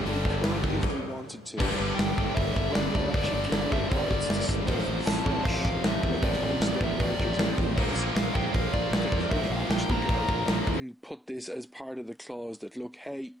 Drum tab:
CC |--------x-------|x---------------|----------------|----------------|
HH |o---o-----------|----o---o---o---|o---o---o---o---|o---o---o---o---|
SD |----o-----------|-o--o-------o---|-o--o-------o---|-o--o-------o---|
BD |--o---o-o-------|o-----o-o-o---o-|o-----o-o-o---o-|o-----o-o-o---o-|

CC |----------------|x---------------|----------------|
HH |o---o---o---o---|----o---o---o---|o---o---o---o---|
SD |-o--o-------o---|-o--o-------o---|-o--o-------o---|
BD |o-----o-o-o---o-|o-----o-o-o---o-|o-----o-o-o---o-|